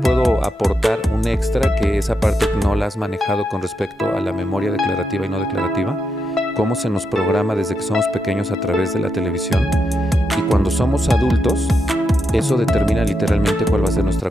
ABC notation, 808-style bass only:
X:1
M:4/4
L:1/16
Q:1/4=152
K:C#m
V:1 name="808-style bass" clef=bass
A,,,2 A,,,2 z2 A,,,2 z2 A,,,3 A,,,3 | A,,,2 A,,,4 A,,,4 A,,,2 z4 | z16 | z16 |
z16 | z16 | C,,2 C,,4 C,,2 z2 C,,3 C,,3 | C,,2 C,,4 C,,2 z2 C,,2 C,, C,3 |
A,,,2 A,,,2 z2 A,,,2 z2 A,,,3 A,,,3 |]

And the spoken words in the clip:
puedo aportar un extra que esa parte no la has manejado con respecto a la memoria declarativa y no declarativa, cómo se nos programa desde que somos pequeños a través de la televisión y cuando somos adultos, eso determina literalmente cuál va a ser nuestra